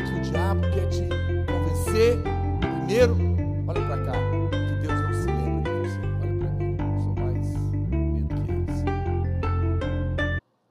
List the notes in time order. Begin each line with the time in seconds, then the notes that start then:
Already playing: C2 A4
0.16 E4
0.34 F2 F4 D5
0.63 C5
0.72 F1 G4
0.91 F4
1.10 F1 C5
1.29 F4
1.48 F1 D4 B4
1.86 F1 F4 A4
2.06 D4
2.24 F1 G4
2.44 D4
2.62 C2 E4 G4
3.00 F2 D4
3.20 F4
3.38 G1 D4
3.76 G1 F4 A4
3.95 C4
4.13 G1 B4
4.33 E4
4.51 G1 D4 C5
4.89 G1 D4 A4
5.08 F4
5.27 D2 G4
5.46 E4
5.65 G2 F4 B4
5.84 C5
6.03 G1 G4
6.23 F4
6.41 G1
6.60 F4
6.79 G1 D4
7.17 G1 F4
7.35 D4
7.54 G1
7.74 D4
7.92 D2 E4
8.30 G1 D4
8.49 F1 F4
8.68 F1 D4
8.87 G4
9.06 F1 F4
9.24 C4
9.43 F1 A4
9.63 E4
9.81 F1 D4 C5
10.19 F1 D4 D5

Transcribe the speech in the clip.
que o diabo quer te convencer, primeiro, olha para cá, que Deus não se lembra de você. Olha para mim, eu sou mais bonito que eles.